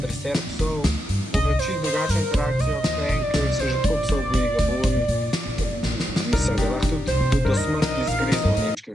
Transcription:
0.09 D3, closed hi-hat
0.35 snare, closed hi-hat
0.47 D2
0.59 kick, closed hi-hat
0.84 D2, snare, closed hi-hat
1.09 G2, closed hi-hat
1.34 C2 D#5, kick, closed hi-hat
1.59 C5, closed hi-hat
1.84 C5, closed hi-hat
2.09 G2 A#4, closed hi-hat
2.34 C3 C5, kick, closed hi-hat
2.46 C3
2.59 C2 D#5, closed hi-hat
2.83 D#2, snare, closed hi-hat
3.09 A#1, kick, closed hi-hat
3.22 D5
3.34 C2, snare, closed hi-hat
3.59 C2 C5, snare, closed hi-hat
3.84 A#1 D5, kick, closed hi-hat
4.09 kick, closed hi-hat
4.34 kick, closed hi-hat
4.59 D2, kick, snare, closed hi-hat
4.84 A1, kick, closed hi-hat
4.96 A#2
5.08 A#2, closed hi-hat
5.33 snare, closed hi-hat
5.45 A#1
5.58 kick, closed hi-hat
5.83 A#1, snare
6.00 snare
6.08 G2
6.16 snare
6.32 C2 D4 D#4 A#4, kick, closed hi-hat
6.45 G2
6.58 D4 D#4 G4, kick, snare, closed hi-hat
6.82 kick, snare, closed hi-hat
7.07 C2 C5, snare, closed hi-hat
7.20 C3
7.32 kick, closed hi-hat
7.45 G2 D4 D#4 A#4
7.57 D#2 D#5, closed hi-hat
7.82 C2 D4 D#4 A#4 D#5, snare, closed hi-hat
8.07 A#1 F5, closed hi-hat
8.19 C4 D#4 A#4
8.32 D#5, snare, closed hi-hat
8.44 G2
8.57 A2, closed hi-hat

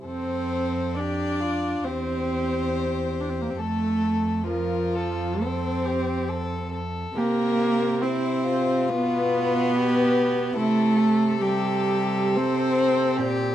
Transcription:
0.06 F2 C4 A4 C5
0.94 D4 D5
0.99 G4
1.41 F4
1.84 E2 C4 G4 C5
3.21 D4
3.30 C4
3.41 A#3
3.50 C4
3.56 F2 A4
3.60 A3
4.44 F3 F4 A#4
4.95 A4
5.40 A4 C5
5.44 C4
5.85 G4
6.29 A4
6.72 A4
7.14 C3 A#3 G4 A#4
8.02 C4 E4 C5
8.44 F4
8.89 B2 B3 B4
9.73 G4
10.56 C3 A3 E4 A4
10.97 A4
11.41 G3 G4
12.36 C4 C5
13.17 A#2 G4

